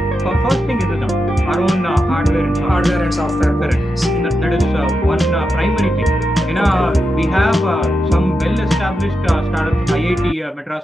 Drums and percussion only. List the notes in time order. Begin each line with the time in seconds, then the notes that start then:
0.20 closed hi-hat
0.34 kick
0.50 snare, closed hi-hat
0.81 closed hi-hat
1.09 closed hi-hat
1.37 kick, closed hi-hat
1.53 closed hi-hat
1.68 snare, closed hi-hat
1.97 kick, closed hi-hat
2.25 kick, closed hi-hat
2.55 closed hi-hat
2.69 kick
2.84 snare, closed hi-hat
3.15 closed hi-hat
3.29 closed hi-hat
3.43 kick, closed hi-hat
3.71 kick, closed hi-hat
4.02 snare, closed hi-hat
4.31 closed hi-hat
4.60 kick, closed hi-hat
4.89 closed hi-hat
5.04 kick
5.19 snare, closed hi-hat
5.50 closed hi-hat
5.78 closed hi-hat
6.06 kick, closed hi-hat
6.22 closed hi-hat
6.36 snare, closed hi-hat
6.65 kick, closed hi-hat
6.94 kick, closed hi-hat
7.23 closed hi-hat
7.38 kick
7.53 snare, closed hi-hat
7.83 closed hi-hat
8.12 kick, closed hi-hat
8.40 closed hi-hat
8.56 closed hi-hat
8.71 snare, closed hi-hat
9.00 closed hi-hat
9.28 kick, closed hi-hat
9.57 closed hi-hat
9.72 kick
9.87 snare, closed hi-hat
10.17 closed hi-hat